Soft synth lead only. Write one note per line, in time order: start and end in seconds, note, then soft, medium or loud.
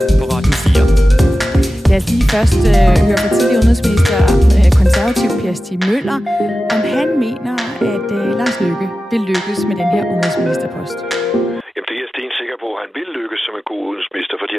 0.75 0.84 A#4 medium
0.88 0.94 A#4 medium
0.97 1.08 A#4 medium
1.11 1.55 C5 medium
2.74 2.93 F5 medium
2.96 3.38 D#5 loud
3.40 3.59 C5 loud
3.84 3.95 A#4 medium
3.97 4.04 A#4 medium
4.06 4.25 A#4 medium
4.86 4.91 C5 medium
4.94 5.03 C5 medium
6.26 6.45 F5 medium
6.49 6.91 D#5 medium
6.93 7.12 C5 medium
7.81 7.90 A#4 medium
7.95 8.00 A#4 medium
8.03 8.14 A#4 medium
8.17 8.61 C5 medium
9.80 9.99 F5 medium
10.02 10.44 D#5 medium
10.46 10.65 C5 medium
10.90 11.01 A#4 medium
11.03 11.10 A#4 medium
11.12 11.31 A#4 medium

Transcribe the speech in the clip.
på Radio 4. Lad os lige først øh, høre fra tidligere udenrigsminister øh, konservativ Per Stig Møller, om han mener, at øh, Lars Løkke vil lykkes med den her udenrigsministerpost. Jamen det er jeg stensikker på, at han vil lykkes som en god udenrigsminister, fordi